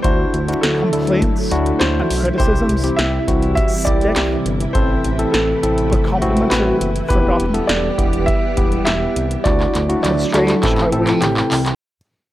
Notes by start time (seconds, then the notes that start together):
0.02 D2 D3 F#3 A3 D4 E4 F#4 C5, kick, closed hi-hat
0.34 D2, closed hi-hat
0.48 D4 E4 F#4, closed hi-hat
0.61 D2 A4, snare, closed hi-hat
0.92 D2 D4 E4 A4, closed hi-hat
1.07 closed hi-hat
1.22 kick, closed hi-hat
1.51 D2 D4 E4 F#4, closed hi-hat
1.66 closed hi-hat
1.79 D2 C5, snare, clap, closed hi-hat
2.10 B1, open hi-hat
2.25 closed hi-hat
2.38 C2 C3 E3 G3 C4 E4 G4 C5, kick, closed hi-hat
2.69 C2, closed hi-hat
2.84 C4 E4 G4, closed hi-hat
2.97 C2 E5, snare, closed hi-hat
3.28 C2 C4 E4 F#4, kick, closed hi-hat
3.42 closed hi-hat
3.55 E5, kick, closed hi-hat
3.85 C2 C4 E4 G4 D5, kick, closed hi-hat
4.01 closed hi-hat
4.16 C2, snare, clap, closed hi-hat
4.45 G1, closed hi-hat
4.60 closed hi-hat
4.73 A1 A3 C4 E4 A4 C5, kick, closed hi-hat
5.04 A1, closed hi-hat
5.19 C4 E4 A4, closed hi-hat
5.32 A1 A4, snare, closed hi-hat
5.63 A1 C4 E4 A4, closed hi-hat
5.78 closed hi-hat
5.93 kick, closed hi-hat
6.22 A1 C4 E4 F#4, closed hi-hat
6.37 closed hi-hat
6.50 A1 B4, snare, clap, closed hi-hat
6.81 F#1, closed hi-hat
6.96 closed hi-hat
7.08 E1 G3 B3 E4 G4 B4, kick, closed hi-hat
7.40 E1, closed hi-hat
7.54 B3 E4 A4, closed hi-hat
7.67 E1 D5, snare, closed hi-hat
7.98 E1 B3 E4 G4, kick, closed hi-hat
8.13 closed hi-hat
8.26 E5, kick, closed hi-hat
8.57 E1 B3 E4 G4, kick, closed hi-hat
8.72 closed hi-hat
8.85 E1 E5, snare, clap, closed hi-hat
9.16 C2, closed hi-hat
9.31 closed hi-hat
9.44 D2 D3 F#3 A3 D4 E4 F#4 D5, kick, clap, closed hi-hat
9.60 clap
9.75 D2, clap, closed hi-hat
9.89 D4 E4 F#4, closed hi-hat
10.03 D2 D5, clap, closed hi-hat
10.32 D2 D4 E4 F#4 A4, clap, closed hi-hat
10.48 clap, closed hi-hat
10.63 A1 C3 E3 C4 E4 A4, kick, clap, closed hi-hat
10.78 clap
10.92 A1 C4 E4 A4, closed hi-hat
11.07 clap, closed hi-hat
11.21 A1 G4, clap, closed hi-hat
11.37 clap
11.51 C2, clap, open hi-hat
11.66 clap, closed hi-hat